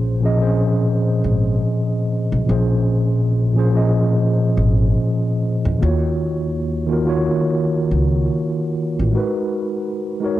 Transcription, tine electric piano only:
0.00 0.21 A#2 medium
0.00 0.22 F3 medium
0.00 0.23 C#4 medium
0.00 0.24 G#4 medium
0.00 0.43 C5 medium
0.21 0.32 A#2 medium
0.21 0.33 F3 medium
0.21 0.33 C#4 medium
0.21 0.34 G#4 medium
0.26 0.35 D#5 medium
0.37 1.47 A#2 medium
0.37 1.48 F3 medium
0.37 0.47 C4 medium
0.42 1.49 G#4 medium
0.42 1.50 C5 medium
0.46 1.51 C#4 medium
2.46 3.16 A#2 medium
2.46 3.16 F3 medium
2.46 3.17 C#4 medium
2.46 3.18 G#4 medium
2.51 3.18 C5 medium
3.54 3.65 A#2 medium
3.54 3.66 F3 medium
3.54 3.67 C#4 medium
3.58 3.68 G#4 medium
3.58 3.68 C5 medium
3.71 4.81 A#2 medium
3.71 4.81 F3 medium
3.71 4.82 C#4 medium
3.75 4.83 G#4 medium
3.75 4.83 D#5 medium
5.79 6.49 D#3 medium
5.79 6.50 A#3 medium
5.79 6.50 F4 medium
5.84 6.51 F#4 medium
5.84 6.52 C#5 medium
6.87 6.99 D#3 medium
6.87 7.00 A#3 medium
6.87 7.00 F4 medium
6.91 7.01 F#4 medium
6.91 7.01 A#4 medium
7.04 8.14 D#3 medium
7.04 8.14 A#3 medium
7.04 8.15 F4 medium
7.04 8.16 F#4 medium
7.09 8.16 C#5 medium
9.12 9.82 G#3 medium
9.12 9.83 D#4 medium
9.12 9.83 F#4 medium
9.16 9.84 A#4 medium
9.16 9.85 B4 medium
10.20 10.32 G#3 medium
10.20 10.33 D#4 medium
10.20 10.34 F#4 medium
10.20 10.34 A#4 medium
10.26 10.35 C#5 medium

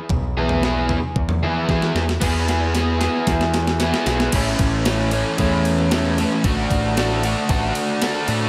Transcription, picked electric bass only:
0.10 0.96 B1 medium
1.16 1.44 E2 loud
1.42 1.64 E3 medium
1.69 1.90 E3 medium
1.95 2.17 E2 loud
2.22 3.07 E2 medium
3.27 3.91 E2 loud
4.06 4.28 B1 medium
4.33 4.54 A1 medium
4.59 5.23 A1 medium
5.39 6.24 E2 loud
6.44 6.65 A1 loud
6.70 7.34 A1 medium
7.49 7.70 A1 loud
8.28 8.48 A2 medium

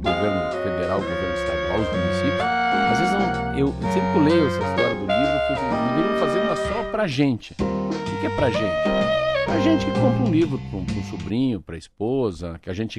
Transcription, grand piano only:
0.04 0.77 F#3 medium
0.04 0.77 C4 soft
0.04 0.77 F4 soft
0.04 0.78 G#4 medium
2.71 3.16 G#3 medium
2.71 3.16 C#4 medium
2.71 3.17 F#4 medium
2.71 3.17 A#4 medium
3.19 3.79 C3 medium
3.19 3.79 F3 soft
3.19 3.79 A#4 soft
3.19 3.80 C#5 medium
4.76 5.05 F#3 soft
4.76 5.05 C4 soft
4.76 5.06 F4 soft
4.76 5.06 G#4 medium
5.70 6.43 A#3 medium
5.70 6.43 C#4 soft
5.70 6.43 E4 soft
5.70 6.44 G4 medium
7.60 7.88 G3 medium
7.60 7.88 C4 medium
7.60 7.88 F4 medium
7.60 7.89 A#4 medium
8.85 8.99 G3 medium
8.85 8.99 C4 medium
8.85 8.99 F4 medium
8.85 9.00 A#4 medium
9.48 9.93 G3 medium
9.48 9.94 C4 soft
9.48 9.94 F4 medium
9.48 9.94 A#4 medium
9.94 10.23 G#3 medium
9.94 10.23 C#4 soft
9.94 10.23 G4 soft
9.94 10.24 C5 medium

